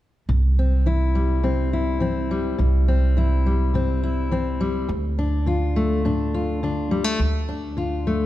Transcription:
0.29 2.55 C2 medium
0.29 0.81 C3 medium
0.59 1.43 C4 soft
0.86 1.38 E3 soft
0.86 1.72 E4 soft
1.15 2.30 G3 soft
1.43 1.95 C3 soft
1.43 2.00 C4 soft
1.73 3.17 E4 soft
2.00 2.53 E3 medium
2.00 2.55 C4 soft
2.31 3.45 G3 soft
2.58 4.85 C2 medium
2.58 3.10 C3 medium
2.88 3.74 C4 soft
3.17 3.68 E3 soft
3.17 4.02 E4 soft
3.46 4.59 G3 soft
3.74 4.26 C3 soft
3.74 4.31 C4 medium
4.03 4.89 E4 soft
4.31 4.83 E3 medium
4.31 4.86 C4 medium
4.61 4.89 G3 medium
4.88 5.41 D2 medium
4.88 7.16 D2 medium
5.19 6.05 D4 soft
5.46 5.98 D3 soft
5.46 6.33 F4 soft
5.76 6.91 A3 soft
6.05 6.56 A2 medium
6.05 6.63 D4 soft
6.34 7.17 F4 medium
6.63 7.14 D3 soft
6.63 7.17 D4 soft
6.91 7.04 G3 soft
7.04 7.19 A3 soft
7.19 7.71 D2 medium
7.19 8.25 D2 medium
7.49 8.25 D4 soft
7.77 8.25 D3 medium
7.77 8.25 F4 soft
8.07 8.25 A3 soft

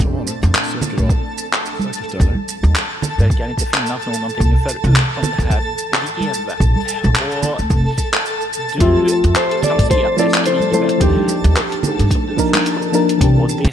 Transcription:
0.00 0.12 F2 medium
0.00 13.68 A4 medium
0.00 13.68 A5 medium
0.00 shaker soft
0.27 shaker medium
0.43 0.52 F2 medium
0.43 shaker soft
0.55 clap medium
0.55 shaker soft
0.81 low conga medium
0.81 shaker medium
0.98 1.07 A2 medium
0.98 kick loud
0.98 shaker soft
1.09 kick loud
1.09 shaker soft
1.38 shaker medium
1.53 clap medium
1.53 shaker soft
1.66 shaker soft
1.79 high conga medium
1.79 shaker soft
1.93 shaker medium
2.09 shaker soft
2.20 2.32 D#2 medium
2.20 kick loud
2.20 shaker soft
2.35 high conga medium
2.48 shaker medium
2.63 2.73 D#2 medium
2.63 high conga medium
2.63 shaker soft
2.75 clap medium
2.75 shaker soft
3.02 low conga medium
3.02 shaker medium
3.18 3.28 G2 medium
3.18 shaker soft
3.30 kick loud
3.30 shaker soft
3.58 kick medium
3.58 shaker medium
3.74 clap medium
3.74 shaker soft
3.86 shaker soft
4.02 shaker soft
4.14 shaker medium
4.29 shaker soft
4.40 4.53 C2 medium
4.40 kick loud
4.40 shaker soft
4.69 shaker medium
4.84 4.93 C2 medium
4.84 shaker soft
4.96 clap medium
4.96 shaker soft
5.23 low conga loud
5.23 shaker medium
5.38 5.48 E2 medium
5.38 kick loud
5.38 shaker soft
5.50 kick loud
5.50 shaker soft
5.78 shaker medium
5.94 clap medium
5.94 shaker soft
6.06 shaker soft
6.21 high conga medium
6.21 shaker soft
6.34 shaker medium
6.49 shaker soft
6.60 6.73 A#1 medium
6.60 kick loud
6.60 shaker soft
6.76 high conga medium
6.88 shaker medium
7.04 7.13 A#1 medium
7.04 high conga medium
7.04 shaker soft
7.15 clap medium
7.15 shaker soft
7.31 shaker soft
7.43 low conga medium
7.43 shaker medium
7.59 7.72 D2 medium
7.59 shaker soft
7.70 7.83 F1 medium
7.70 kick loud
7.70 shaker soft
7.98 kick medium
7.98 shaker medium
8.14 clap medium
8.14 shaker soft
8.26 shaker soft
8.41 shaker soft
8.53 shaker medium
8.69 shaker soft
8.78 8.93 F2 medium
8.78 10.14 F3 medium
8.78 10.15 A3 medium
8.78 10.15 C4 medium
8.78 9.32 F4 medium
8.78 kick loud
8.78 closed hi-hat medium
8.78 shaker soft
8.82 10.17 G4 medium
8.82 10.16 E5 medium
9.08 shaker medium
9.24 9.33 F2 medium
9.24 closed hi-hat soft
9.24 shaker soft
9.36 9.64 C5 loud
9.36 clap medium
9.36 closed hi-hat medium
9.36 shaker soft
9.51 closed hi-hat soft
9.63 9.90 D5 loud
9.63 low conga medium
9.63 shaker medium
9.79 9.88 A2 medium
9.79 kick medium
9.79 closed hi-hat soft
9.79 shaker soft
9.90 10.16 C5 loud
9.90 kick loud
9.90 closed hi-hat soft
9.90 muted conga medium
9.90 shaker soft
10.17 10.70 F3 medium
10.17 10.70 A3 medium
10.17 10.70 C4 medium
10.17 10.71 E4 medium
10.17 10.71 A4 loud
10.17 10.46 D5 medium
10.17 shaker medium
10.34 clap medium
10.34 closed hi-hat soft
10.34 shaker soft
10.46 10.73 C5 medium
10.46 closed hi-hat medium
10.46 shaker soft
10.60 high conga medium
10.60 shaker soft
10.72 10.97 F3 medium
10.72 10.98 A3 medium
10.72 10.98 C4 medium
10.72 10.98 E4 medium
10.72 10.99 A4 loud
10.72 11.02 C5 medium
10.72 muted conga soft
10.72 shaker medium
10.89 closed hi-hat soft
10.89 shaker soft
10.98 11.13 D#2 medium
10.98 12.34 F3 medium
10.98 12.35 A#3 medium
10.98 12.35 D4 medium
10.98 kick loud
10.98 closed hi-hat medium
10.98 shaker soft
11.02 12.36 D#4 medium
11.02 12.07 G4 medium
11.02 12.37 G4 medium
11.17 high conga medium
11.28 muted conga medium
11.28 shaker medium
11.44 11.53 D#2 loud
11.44 closed hi-hat soft
11.44 high conga medium
11.44 shaker soft
11.56 clap medium
11.56 closed hi-hat medium
11.56 shaker soft
11.72 closed hi-hat soft
11.83 low conga medium
11.83 shaker medium
11.99 12.08 G2 medium
11.99 closed hi-hat soft
11.99 shaker soft
12.11 kick loud
12.11 closed hi-hat soft
12.11 shaker soft
12.36 12.90 F3 medium
12.36 12.90 A#3 medium
12.36 12.90 D4 medium
12.36 12.91 D#4 medium
12.36 12.91 A#4 loud
12.36 kick medium
12.36 shaker medium
12.53 clap medium
12.53 closed hi-hat soft
12.53 muted conga medium
12.53 shaker soft
12.66 closed hi-hat medium
12.66 shaker soft
12.82 shaker soft
12.92 13.17 F3 medium
12.92 13.18 A#3 medium
12.92 13.18 D4 medium
12.92 13.19 D#4 medium
12.92 13.19 A#4 loud
12.92 shaker medium
13.09 closed hi-hat soft
13.09 shaker soft
13.18 13.33 C2 medium
13.18 13.68 E3 medium
13.18 13.68 B3 medium
13.18 13.68 C4 medium
13.18 kick loud
13.18 closed hi-hat medium
13.18 shaker soft
13.22 13.68 D4 medium
13.22 13.68 G4 medium
13.49 shaker medium
13.64 13.68 C2 loud
13.64 closed hi-hat soft

